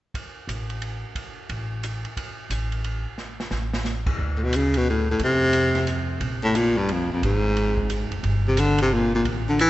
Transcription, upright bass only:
0.47 A1
1.49 A1
2.50 A1
3.51 A1
4.18 D2
5.19 F2
6.21 A#1
7.09 muted upright bass stroke
7.22 G#1
8.11 F#1
8.23 G1
9.25 A1

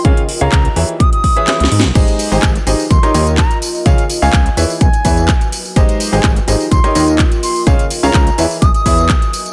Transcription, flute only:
0.41 A#5
1.00 D#6
1.13 D#6
2.32 G#5
2.90 C6
3.38 A#5
4.22 G#5
4.81 G#5
6.12 G#5
6.71 C6
7.43 C6
8.03 A#5
8.62 D#6
8.75 D#6

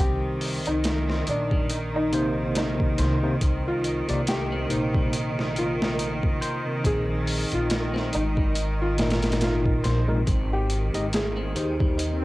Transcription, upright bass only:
0.00 C2
0.66 C2
1.28 A#1
2.99 C2
3.42 C2
4.09 C2
4.71 A#1
6.85 A#1
7.52 A#1
8.14 G#1
9.85 A#1
10.27 G#1
10.95 G#1
11.56 D#2

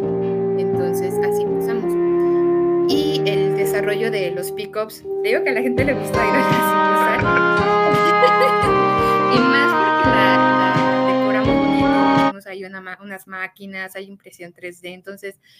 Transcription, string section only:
5.78 G3 C5 D#5 G5
7.20 G#4 F5 C6
8.62 A#4 D#5 G5
10.03 C4 G#4 F5 C6
11.44 A#4 G5 C#6

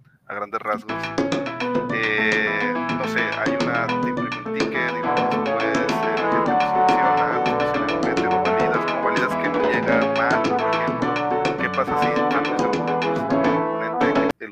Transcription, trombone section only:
5.03 B2 D3
5.46 A2 C#3
5.61 C#3 E3
5.89 F#3 A3
6.19 E3 G#3
6.47 D3 F#3
7.32 B2 D3
7.74 A2 C#3
7.89 C#3 E3
8.17 D3 F#3
8.45 F#3 A3
8.74 E3 G#3
10.32 E3 A3
10.46 G#3 B3
10.60 E3 A3
11.03 D3 F#3
11.88 B2 D3
12.31 G#2 C#3
12.46 G#2 B2
12.74 B2 D3
13.02 C#3 E3
13.31 E3 A3
13.94 B3
14.03 A3
14.12 G#3
14.21 A3

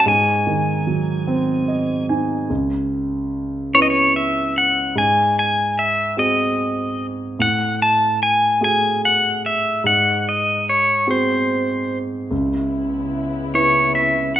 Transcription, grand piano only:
0.06 G#2
0.47 D#3
0.87 F#3
1.27 C4
1.68 D#5
2.09 D#4 G#5
2.50 C#2
3.74 C#4 E4 B4
4.96 G#2
6.17 C4 F#4 G#4
7.39 A2
8.61 A3 F#4 G#4
9.84 G#2
11.07 C4 F#4 G#4
12.31 C#2
13.54 C#4 E4 B4

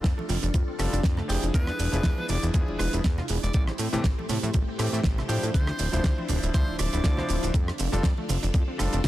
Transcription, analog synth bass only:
0.04 F2
0.29 F1
0.43 F1
0.54 F2
0.79 F1
0.93 F1
1.04 F2
1.29 F1
1.43 F1
1.54 E2
1.79 E1
1.93 E1
2.04 E2
2.29 E1
2.43 E1
2.54 E2
2.68 E1
2.79 E1
2.93 E1
3.29 E1
3.43 E1
3.54 A1
3.79 A2
3.93 A2
4.04 A1
4.29 A2
4.43 A2
4.54 A1
4.79 A2
4.93 A2
5.04 A1
5.29 A2
5.43 A2
5.55 D2
5.79 D1
5.93 D1
6.04 D2
6.29 D1
6.43 D1
6.54 D2
6.68 D1
6.79 D1
6.93 D1
7.04 D2
7.29 D1
7.43 D1
7.54 F2
7.80 F1
7.93 F1
8.04 F2
8.29 F1
8.43 F1
8.54 F2
8.80 F1
8.93 F1

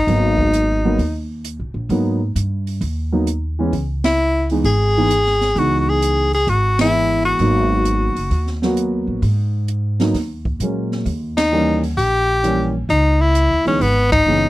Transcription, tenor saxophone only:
Already playing: D#4
4.05 E4
4.66 G#4
5.59 F#4
5.79 F#4
5.89 G#4
6.35 G#4
6.49 F#4
6.81 E4
7.25 F#4
11.37 D#4
11.97 G4
12.90 D#4
13.21 E4
13.67 C#4
13.82 B3
14.12 D#4

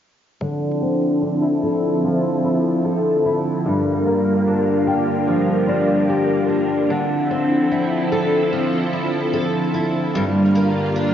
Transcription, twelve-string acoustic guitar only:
0.41 D3
0.82 C4
1.22 D4
1.42 E4
1.63 A4
2.04 F3
2.44 E4
2.85 A4
3.25 E4
3.66 G2
4.06 A#3
4.48 D4
4.87 G4
5.28 F3
5.68 D4
6.09 G4
6.49 D4
6.90 D3
7.31 C4
7.71 E4
8.12 A4
8.53 F3
8.93 E4
9.33 A4
9.74 E4
10.15 G2
10.55 A#3
10.96 D4

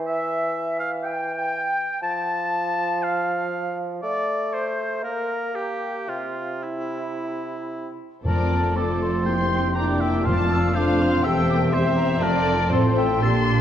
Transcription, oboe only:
0.06 E5
0.79 F5
1.03 G5
2.03 A5
3.03 F5
4.02 D5
4.53 C5
5.04 A#4
5.55 G4
6.09 F4
6.63 E4
8.25 A#4
8.76 A4
9.25 G5
9.75 G5
10.00 E5
10.26 F5
10.74 C5
11.24 E5
11.73 C5
12.22 A#4
12.73 A4
12.97 E5
13.23 A5

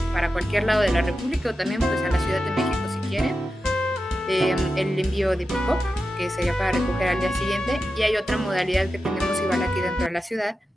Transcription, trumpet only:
Already playing: E4
1.82 C5
2.11 A4
3.65 C5
3.97 A4
5.54 B4
5.84 G4
5.94 G#4
6.01 A4
6.47 B4
6.79 C#5
9.21 D5
9.53 B4

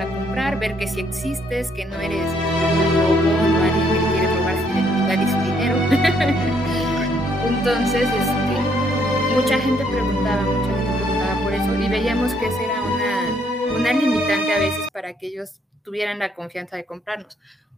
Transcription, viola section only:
Already playing: G4 E5
0.96 F#4 D#5
1.94 E4 G4
3.84 F#4
4.71 B3 E4
6.40 B3 E4
7.25 B3 D4
9.03 A3
9.87 G3 D4
11.54 G3 D4
12.41 A3 D#4
12.83 A3 D#4
13.26 A3 D#4
13.69 A3 D#4
14.11 A3 D#4
14.56 A3 D#4

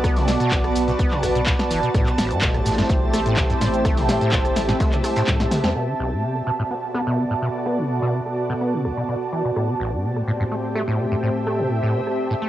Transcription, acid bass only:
0.04 B3
0.16 C3
0.28 B2
0.40 B2
0.52 C3
0.88 B2
0.99 B3
1.12 C3
1.23 B1
1.35 B2
1.47 B2
1.71 E3
1.83 B2
1.94 A2
2.07 C3
2.18 A1
2.31 G2
2.42 B2
2.55 A2
2.66 A2
2.78 G2
2.90 A3
3.14 A3
3.26 A2
3.37 B2
3.50 G2
3.61 A2
3.85 A3
3.98 B2
4.09 A2
4.21 A2
4.33 B2
4.69 A2
4.80 A3
4.93 B2
5.04 A3
5.17 A2
5.28 A2
5.40 A2
5.52 A3
5.64 C4
5.75 B2
5.88 D3
5.99 B1
6.12 A2
6.23 C3
6.35 B2
6.47 B2
6.59 A2
6.70 B3
6.94 B3
7.07 B2
7.18 C3
7.30 A2
7.42 B2
7.66 B3
7.78 C3
7.90 B2
8.02 B2
8.13 C3
8.50 B2
8.61 B3
8.73 C3
8.85 B1
8.97 B2
9.09 B2
9.33 E3
9.45 B2
9.56 A2
9.69 C3
9.80 A1
9.92 G2
10.04 B2
10.16 A2
10.28 A2
10.40 G2
10.52 A3
10.75 A3
10.88 A2
10.99 B2
11.12 G2
11.23 A2
11.47 A3
11.59 B2
11.71 A2
11.83 A2
11.94 B2
12.31 A2
12.42 A3

